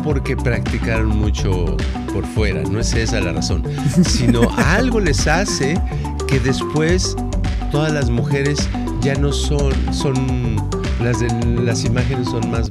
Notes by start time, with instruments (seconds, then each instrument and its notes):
0.10 upright bass C2, synth pluck G3, kick, shaker
0.25 synth pluck G4, shaker
0.38 synth pluck D4, shaker
0.54 upright bass C2, synth pluck G3, shaker
0.67 synth pluck B3, kick, snare, shaker
0.82 synth pluck C4, low conga, shaker
0.95 upright bass C2, synth pluck E4, shaker
1.10 synth pluck B3, shaker
1.23 synth pluck B3, kick, shaker
1.39 upright bass G1, synth pluck D3, shaker
1.52 synth pluck D4, shaker
1.67 synth pluck G4, low conga, shaker
1.80 upright bass C2, synth pluck G3, kick, snare, shaker
1.95 synth pluck B3, shaker
2.08 synth pluck E4, shaker
2.24 synth pluck B3, shaker
2.36 upright bass A1, synth pluck G3, kick, shaker
2.52 synth pluck G4, low conga, shaker
2.65 synth pluck D4, shaker
2.80 upright bass A1, synth pluck G3, shaker
2.93 synth pluck B3, kick, snare, shaker
3.08 synth pluck C4, shaker
3.21 upright bass A1, synth pluck E4, shaker
3.37 synth pluck B3, low conga, shaker
3.50 synth pluck B3, kick, shaker
3.65 upright bass E1, synth pluck D3, shaker
3.78 synth pluck C4, shaker
3.94 synth pluck G3, shaker
4.06 upright bass A1, synth pluck E4, kick, snare, shaker
4.22 synth pluck G3, low conga, shaker
4.35 synth pluck E4, shaker
4.50 synth pluck D4, shaker
4.63 upright bass G1, synth pluck G3, kick, closed hi-hat, shaker
4.78 synth pluck G4, low conga, shaker
4.91 synth pluck C4, shaker
5.06 upright bass G1, synth pluck G3, closed hi-hat, shaker
5.19 synth pluck B3, kick, snare, closed hi-hat, shaker
5.35 synth pluck C4, shaker
5.48 upright bass G1, synth pluck F4, shaker
5.63 synth pluck B3, closed hi-hat, low conga, shaker
5.76 synth pluck B3, kick, closed hi-hat, shaker
5.92 upright bass D2, synth pluck D3, shaker
6.05 synth pluck D4, shaker
6.20 synth pluck G4, closed hi-hat, shaker
6.32 upright bass G1, synth pluck G3, kick, snare, closed hi-hat, shaker
6.48 synth pluck B3, low conga, shaker
6.61 synth pluck F4, shaker
6.76 synth pluck B3, closed hi-hat, shaker
6.89 upright bass G1, synth pluck G3, kick, closed hi-hat, shaker
7.05 synth pluck G4, shaker
7.18 synth pluck B3, shaker
7.33 upright bass G1, synth pluck G3, closed hi-hat, low conga, shaker
7.45 synth pluck B3, kick, snare, closed hi-hat, shaker
7.61 synth pluck B3, shaker
7.74 upright bass G1, synth pluck E4, shaker
7.89 synth pluck B3, closed hi-hat, shaker
8.02 synth pluck B3, kick, closed hi-hat, shaker
8.17 upright bass D2, synth pluck D3, low conga, shaker
8.31 synth pluck D4, shaker
8.46 synth pluck G4, closed hi-hat, shaker
8.59 upright bass G1, synth pluck G3, kick, snare, closed hi-hat, shaker
8.74 synth pluck B3, shaker
8.87 synth pluck E4, shaker
9.02 synth pluck B3, closed hi-hat, low conga, shaker
9.15 upright bass C2, synth pluck G3, kick, closed hi-hat, shaker
9.31 synth pluck G4, shaker
9.44 synth pluck C4, shaker
9.59 upright bass C2, synth pluck G3, closed hi-hat, shaker
9.72 synth pluck B3, kick, snare, closed hi-hat, shaker
9.87 synth pluck C4, low conga, shaker
10.00 upright bass C2, synth pluck E4, shaker
10.15 synth pluck B3, closed hi-hat, shaker
10.28 synth pluck B3, kick, closed hi-hat, shaker
10.44 upright bass G1, synth pluck D3, shaker
10.57 synth pluck D4, shaker
10.72 synth pluck G4, closed hi-hat, low conga, shaker
10.85 upright bass C2, synth pluck G3, kick, snare, closed hi-hat, shaker
11.01 synth pluck B3, shaker
11.14 synth pluck E4, shaker
11.29 synth pluck B3, closed hi-hat, shaker
11.42 upright bass A1, synth pluck G3, kick, closed hi-hat, shaker
11.57 synth pluck G4, low conga, shaker
11.70 synth pluck C4, shaker
11.85 upright bass A1, synth pluck G3, closed hi-hat, shaker
11.98 synth pluck B3, kick, snare, closed hi-hat, shaker
12.14 synth pluck C4, shaker
12.27 upright bass A1, synth pluck E4, shaker
12.42 synth pluck B3, closed hi-hat, low conga, shaker
12.55 synth pluck B3, kick, closed hi-hat, shaker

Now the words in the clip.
porque practicaron mucho por fuera, no es esa la razón, sino algo les hace que después todas las mujeres ya no son, son, las de las imágenes son más